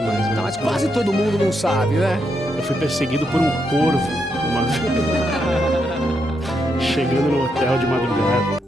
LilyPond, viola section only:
\new Staff \with { instrumentName = "Viola section" } { \time 4/4 \key f \minor \tempo 4 = 112 c'8 c'8 c'8 c'8 c'8 c'8 c'8 c'8 | \key c \minor c'8 c'8 c'8 c'8 b8 b8 b8 b8 | c'8 c'8 c'8 c'8 c'8 c'8 c'8 c'8 | c'4 c'4 f'4 d'4 | }